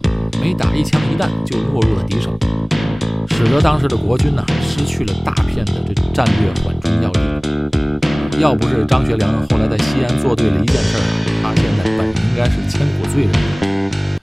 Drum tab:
CC |------------|------------|------------|------------|
RD |------------|------------|------------|------------|
HH |x-x-x-x-x-x-|x-x-x-x-x-x-|x-x-x-x-x-x-|x-x-x-x-x-x-|
SD |------o-----|------o---oo|------o-----|------o-----|
BD |o---o-------|o---o-------|o---o-------|o---o-------|

CC |------------|------------|x-----------|------------|
RD |------------|------------|x-x-x-x-x-x-|x-x-x-x-x-x-|
HH |x-x-x-x-x-x-|x-x-x-x-x-x-|------------|------------|
SD |------o-----|------o-----|------o-----|------o-----|
BD |o---o-------|o---o-------|o-----o-----|o-----o-----|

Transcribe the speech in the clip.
每打一枪一弹就落入了敌手，使得当时的国军呢失去了大片的这战略缓冲要地。要不是张学良后来在西安做对了一件事儿啊，他现在本应该是千古罪人的。